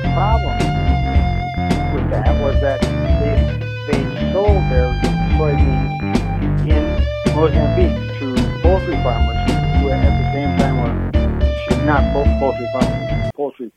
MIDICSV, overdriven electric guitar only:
0, 0, Header, 1, 2, 480
1, 0, Start_track
1, 0, Tempo, 555556
1, 36, Time_signature, 4, 2, 24, 8
1, 11496, End_track
2, 0, Start_track
2, 0, Title_t, "Overdriven electric guitar"
2, 0, Program_c, 0, 29
2, 34, Note_on_c, 0, 41, 84
2, 36, Note_on_c, 0, 48, 83
2, 467, Note_off_c, 0, 41, 0
2, 468, Note_off_c, 0, 48, 0
2, 512, Note_on_c, 0, 50, 88
2, 513, Note_on_c, 0, 41, 68
2, 730, Note_off_c, 0, 50, 0
2, 731, Note_off_c, 0, 41, 0
2, 755, Note_on_c, 0, 41, 77
2, 759, Note_on_c, 0, 48, 78
2, 972, Note_off_c, 0, 41, 0
2, 974, Note_off_c, 0, 48, 0
2, 996, Note_on_c, 0, 41, 77
2, 1002, Note_on_c, 0, 48, 76
2, 1428, Note_off_c, 0, 41, 0
2, 1432, Note_off_c, 0, 48, 0
2, 1465, Note_on_c, 0, 41, 83
2, 1470, Note_on_c, 0, 50, 89
2, 1687, Note_off_c, 0, 41, 0
2, 1689, Note_off_c, 0, 50, 0
2, 1708, Note_on_c, 0, 41, 54
2, 1708, Note_on_c, 0, 48, 66
2, 1928, Note_off_c, 0, 48, 0
2, 1929, Note_off_c, 0, 41, 0
2, 1951, Note_on_c, 0, 38, 79
2, 1953, Note_on_c, 0, 45, 88
2, 2386, Note_off_c, 0, 38, 0
2, 2387, Note_off_c, 0, 45, 0
2, 2432, Note_on_c, 0, 38, 71
2, 2435, Note_on_c, 0, 47, 88
2, 2650, Note_off_c, 0, 38, 0
2, 2652, Note_off_c, 0, 47, 0
2, 2668, Note_on_c, 0, 38, 65
2, 2675, Note_on_c, 0, 45, 76
2, 2889, Note_off_c, 0, 38, 0
2, 2892, Note_off_c, 0, 45, 0
2, 2913, Note_on_c, 0, 38, 84
2, 2914, Note_on_c, 0, 45, 93
2, 3347, Note_off_c, 0, 38, 0
2, 3348, Note_off_c, 0, 45, 0
2, 3393, Note_on_c, 0, 38, 89
2, 3394, Note_on_c, 0, 47, 88
2, 3611, Note_off_c, 0, 38, 0
2, 3612, Note_off_c, 0, 47, 0
2, 3626, Note_on_c, 0, 38, 67
2, 3630, Note_on_c, 0, 45, 74
2, 3848, Note_off_c, 0, 38, 0
2, 3850, Note_off_c, 0, 45, 0
2, 3870, Note_on_c, 0, 43, 84
2, 3874, Note_on_c, 0, 50, 93
2, 4305, Note_off_c, 0, 43, 0
2, 4308, Note_off_c, 0, 50, 0
2, 4341, Note_on_c, 0, 43, 81
2, 4345, Note_on_c, 0, 52, 80
2, 4565, Note_off_c, 0, 43, 0
2, 4567, Note_off_c, 0, 52, 0
2, 4583, Note_on_c, 0, 43, 64
2, 4585, Note_on_c, 0, 50, 69
2, 4806, Note_off_c, 0, 43, 0
2, 4807, Note_off_c, 0, 50, 0
2, 4828, Note_on_c, 0, 43, 75
2, 4829, Note_on_c, 0, 50, 93
2, 5265, Note_off_c, 0, 43, 0
2, 5265, Note_off_c, 0, 50, 0
2, 5301, Note_on_c, 0, 43, 78
2, 5309, Note_on_c, 0, 52, 94
2, 5525, Note_off_c, 0, 43, 0
2, 5529, Note_off_c, 0, 52, 0
2, 5546, Note_on_c, 0, 43, 64
2, 5549, Note_on_c, 0, 50, 73
2, 5767, Note_off_c, 0, 43, 0
2, 5769, Note_off_c, 0, 50, 0
2, 5790, Note_on_c, 0, 38, 79
2, 5794, Note_on_c, 0, 45, 85
2, 6226, Note_off_c, 0, 38, 0
2, 6227, Note_off_c, 0, 45, 0
2, 6270, Note_on_c, 0, 38, 75
2, 6274, Note_on_c, 0, 47, 87
2, 6490, Note_off_c, 0, 38, 0
2, 6492, Note_off_c, 0, 47, 0
2, 6507, Note_on_c, 0, 38, 74
2, 6512, Note_on_c, 0, 45, 76
2, 6728, Note_off_c, 0, 38, 0
2, 6730, Note_off_c, 0, 45, 0
2, 6742, Note_on_c, 0, 38, 83
2, 6750, Note_on_c, 0, 45, 91
2, 7181, Note_off_c, 0, 38, 0
2, 7185, Note_off_c, 0, 45, 0
2, 7225, Note_on_c, 0, 38, 82
2, 7227, Note_on_c, 0, 47, 91
2, 7447, Note_off_c, 0, 38, 0
2, 7448, Note_off_c, 0, 47, 0
2, 7465, Note_on_c, 0, 41, 62
2, 7468, Note_on_c, 0, 48, 66
2, 7687, Note_off_c, 0, 41, 0
2, 7688, Note_off_c, 0, 48, 0
2, 7702, Note_on_c, 0, 41, 78
2, 7708, Note_on_c, 0, 48, 84
2, 8141, Note_off_c, 0, 41, 0
2, 8144, Note_off_c, 0, 48, 0
2, 8177, Note_on_c, 0, 41, 89
2, 8186, Note_on_c, 0, 50, 96
2, 8403, Note_off_c, 0, 41, 0
2, 8407, Note_off_c, 0, 50, 0
2, 8413, Note_on_c, 0, 41, 67
2, 8420, Note_on_c, 0, 48, 69
2, 8641, Note_off_c, 0, 41, 0
2, 8644, Note_off_c, 0, 48, 0
2, 8659, Note_on_c, 0, 41, 78
2, 8662, Note_on_c, 0, 48, 76
2, 9099, Note_off_c, 0, 41, 0
2, 9101, Note_off_c, 0, 48, 0
2, 9137, Note_on_c, 0, 41, 81
2, 9141, Note_on_c, 0, 50, 84
2, 9362, Note_off_c, 0, 41, 0
2, 9364, Note_off_c, 0, 50, 0
2, 9380, Note_on_c, 0, 41, 64
2, 9386, Note_on_c, 0, 48, 72
2, 9604, Note_off_c, 0, 41, 0
2, 9607, Note_off_c, 0, 48, 0
2, 9621, Note_on_c, 0, 38, 87
2, 9627, Note_on_c, 0, 45, 92
2, 10060, Note_off_c, 0, 38, 0
2, 10063, Note_off_c, 0, 45, 0
2, 10105, Note_on_c, 0, 38, 82
2, 10109, Note_on_c, 0, 47, 79
2, 10326, Note_off_c, 0, 38, 0
2, 10328, Note_off_c, 0, 47, 0
2, 10344, Note_on_c, 0, 38, 72
2, 10349, Note_on_c, 0, 45, 90
2, 10566, Note_off_c, 0, 38, 0
2, 10568, Note_off_c, 0, 45, 0
2, 10583, Note_on_c, 0, 38, 79
2, 10584, Note_on_c, 0, 45, 95
2, 11021, Note_off_c, 0, 38, 0
2, 11021, Note_off_c, 0, 45, 0
2, 11060, Note_on_c, 0, 38, 75
2, 11067, Note_on_c, 0, 47, 80
2, 11283, Note_off_c, 0, 38, 0
2, 11287, Note_off_c, 0, 47, 0
2, 11310, Note_on_c, 0, 38, 66
2, 11316, Note_on_c, 0, 45, 72
2, 11496, Note_off_c, 0, 38, 0
2, 11496, Note_off_c, 0, 45, 0
2, 11496, End_track
0, 0, End_of_file